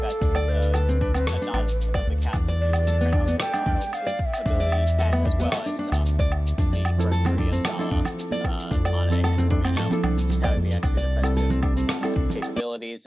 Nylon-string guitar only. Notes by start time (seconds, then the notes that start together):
0.21 D4
0.35 D5
0.75 A4
0.89 C4
1.01 D4
1.15 C4
1.27 A4
1.42 D4
1.54 D4
1.95 D5
2.34 D4
2.48 D5
2.87 A4
3.01 B3
3.14 D4
3.28 B3
3.40 A4
3.54 D4
3.67 D4
4.07 D5
4.46 D4
4.60 D5
4.99 A4
5.12 B3
5.25 D4
5.40 B3
5.53 A4
5.66 D4
5.79 D4
6.19 D5
6.59 D4
6.73 D5
7.12 A4
7.26 C4
7.38 D4
7.52 C4
7.65 A4
7.79 D4
7.91 D4
8.32 D5
8.71 D4
8.85 D5
9.24 A4
9.38 C4
9.50 D4
9.64 C4
9.77 A4
9.91 D4
10.04 D4
10.44 D5
10.83 D4
10.97 D5
11.37 A4
11.50 C4
11.63 D4
11.77 C4
11.89 A4
12.03 D4
12.15 D4
12.56 D5